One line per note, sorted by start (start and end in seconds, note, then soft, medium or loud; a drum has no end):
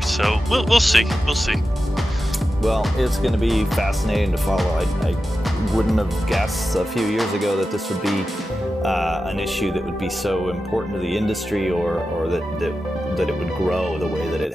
0.02 0.11 D2 medium
0.02 clap medium
0.02 open hi-hat loud
0.13 0.22 D2 medium
0.13 closed hi-hat soft
0.24 kick loud
0.24 clap loud
0.24 closed hi-hat medium
0.35 0.43 D2 medium
0.35 closed hi-hat soft
0.46 0.54 D2 loud
0.46 open hi-hat loud
0.56 0.65 D2 medium
0.56 closed hi-hat soft
0.67 kick loud
0.67 closed hi-hat medium
0.78 0.87 D2 medium
0.78 closed hi-hat soft
0.89 0.98 D2 medium
0.89 open hi-hat loud
1.00 1.09 D2 medium
1.00 closed hi-hat soft
1.11 kick loud
1.11 clap loud
1.11 closed hi-hat medium
1.22 1.30 D2 medium
1.22 closed hi-hat soft
1.32 1.41 D2 loud
1.32 open hi-hat loud
1.43 1.52 D1 medium
1.43 closed hi-hat soft
1.54 kick loud
1.54 closed hi-hat medium
1.65 1.74 G1 medium
1.65 closed hi-hat soft
1.76 1.85 G1 medium
1.76 open hi-hat medium
1.87 1.96 G1 medium
1.87 closed hi-hat soft
1.98 kick loud
1.98 clap loud
1.98 closed hi-hat medium
2.09 2.17 G1 medium
2.09 closed hi-hat soft
2.19 2.28 G1 loud
2.19 open hi-hat loud
2.30 2.39 G1 medium
2.30 closed hi-hat soft
2.41 kick loud
2.41 closed hi-hat medium
2.52 2.61 G1 medium
2.52 closed hi-hat soft
2.63 2.72 G1 loud
2.63 open hi-hat loud
2.74 2.82 G1 medium
2.74 closed hi-hat soft
2.85 kick loud
2.85 clap loud
2.85 closed hi-hat medium
2.96 3.04 G1 medium
2.96 closed hi-hat soft
3.06 3.15 G1 medium
3.06 open hi-hat loud
3.17 3.26 G1 medium
3.17 closed hi-hat soft
3.28 kick loud
3.28 closed hi-hat medium
3.39 3.48 G1 medium
3.39 closed hi-hat soft
3.50 3.59 G1 loud
3.50 clap medium
3.50 open hi-hat loud
3.61 3.69 G1 medium
3.61 closed hi-hat soft
3.72 kick loud
3.72 clap loud
3.72 closed hi-hat medium
3.83 3.91 G1 medium
3.83 closed hi-hat soft
3.93 4.02 G1 loud
3.93 open hi-hat medium
4.04 4.13 G1 medium
4.04 closed hi-hat soft
4.15 kick loud
4.15 closed hi-hat medium
4.26 4.35 G1 medium
4.26 closed hi-hat soft
4.37 4.46 G1 loud
4.37 open hi-hat loud
4.48 4.56 G1 medium
4.48 closed hi-hat soft
4.59 kick loud
4.59 clap loud
4.59 closed hi-hat medium
4.70 4.78 G1 medium
4.70 closed hi-hat soft
4.80 4.89 G1 loud
4.80 open hi-hat loud
4.91 5.00 G1 medium
4.91 closed hi-hat soft
5.02 kick loud
5.02 closed hi-hat medium
5.13 5.22 A1 medium
5.13 closed hi-hat soft
5.24 5.33 A1 loud
5.24 open hi-hat medium
5.35 5.43 A1 medium
5.35 closed hi-hat soft
5.46 kick loud
5.46 clap loud
5.46 closed hi-hat medium
5.57 5.65 A1 medium
5.57 closed hi-hat soft
5.67 5.76 A1 loud
5.67 open hi-hat medium
5.78 5.87 A1 medium
5.78 closed hi-hat soft
5.89 kick loud
5.89 closed hi-hat medium
6.00 6.09 A1 medium
6.00 closed hi-hat soft
6.11 6.19 A1 loud
6.11 open hi-hat loud
6.22 6.30 A1 medium
6.22 closed hi-hat soft
6.32 kick loud
6.32 clap loud
6.32 closed hi-hat medium
6.43 6.52 A1 medium
6.43 closed hi-hat soft
6.54 6.63 A1 loud
6.54 open hi-hat loud
6.65 6.74 A1 medium
6.65 closed hi-hat soft
6.76 closed hi-hat medium
6.87 closed hi-hat soft
6.98 clap medium
6.98 open hi-hat loud
7.09 closed hi-hat soft
7.19 clap loud
7.19 closed hi-hat medium
7.30 closed hi-hat soft
7.41 open hi-hat loud
7.52 closed hi-hat soft
7.63 closed hi-hat medium
7.74 closed hi-hat soft
7.85 open hi-hat loud
7.96 closed hi-hat soft
8.06 clap loud
8.06 closed hi-hat medium
8.17 closed hi-hat soft
8.28 snare medium
8.28 open hi-hat loud
8.39 snare medium
8.39 closed hi-hat soft
8.50 11.96 C2 medium
8.50 9.28 C5 medium
8.50 8.57 E5 medium
8.50 crash medium
8.50 sub drop medium
8.61 8.68 G4 medium
8.82 8.89 G4 medium
8.93 9.00 G5 medium
9.04 9.11 G4 medium
9.15 9.22 G4 medium
9.37 9.44 G4 medium
9.37 9.93 B4 medium
9.48 9.54 D5 medium
9.58 9.65 G4 medium
9.69 9.76 G5 medium
9.80 9.87 G4 medium
9.91 9.98 G4 medium
10.02 11.89 B4 medium
10.02 10.09 F#5 medium
10.13 10.20 G4 medium
10.24 10.31 G5 loud
10.35 10.41 C5 medium
10.56 10.63 C5 medium
10.67 10.74 A5 medium
10.78 10.85 C5 medium
10.89 10.96 C5 medium
11.11 11.18 C5 medium
11.22 11.28 F#5 medium
11.32 11.39 C5 medium
11.43 11.50 A5 medium
11.54 11.61 C5 medium
11.65 11.72 C5 medium
11.76 11.83 A5 medium
11.87 11.94 C5 medium
11.98 14.45 D2 medium
11.98 12.76 D5 medium
11.98 12.04 A5 medium
12.08 12.15 D5 medium
12.30 12.37 D5 medium
12.41 12.48 B5 medium
12.52 12.59 D5 medium
12.63 12.70 D5 medium
12.85 13.41 C5 medium
12.85 12.91 D5 medium
12.96 13.02 G5 medium
13.06 13.13 D5 medium
13.17 13.24 B5 medium
13.28 13.35 D5 medium
13.39 13.46 D5 medium
13.50 14.45 B4 medium
13.50 13.57 B5 medium
13.61 13.68 D5 medium
13.72 13.78 A5 medium
13.82 13.89 D5 medium
14.04 14.11 D5 medium
14.15 14.22 B5 medium
14.26 14.33 D5 medium
14.37 14.44 D5 medium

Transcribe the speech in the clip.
So we'll we'll see we'll see. Well, it's going to be fascinating to follow. I, I wouldn't have guessed a few years ago that this would be uh, an issue that would be so important to the industry or or that that that it would grow the way that it